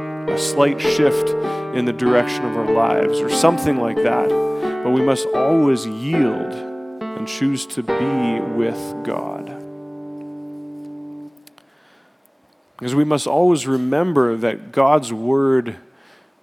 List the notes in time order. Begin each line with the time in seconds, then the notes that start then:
Already playing: D#3 G4
0.28 G3 A#4
0.84 G3 A#3 A4
1.44 G3 G4
2.06 D3 F#4
2.68 A3 A4
3.30 A3 C4 G4
3.96 A3 A4
4.30 G4
4.62 A3 F#4
4.99 A4
5.34 A3 G4
6.13 A3 C4 F#4
7.01 A3
7.88 G2 D3 A#3 D4 G4 A#4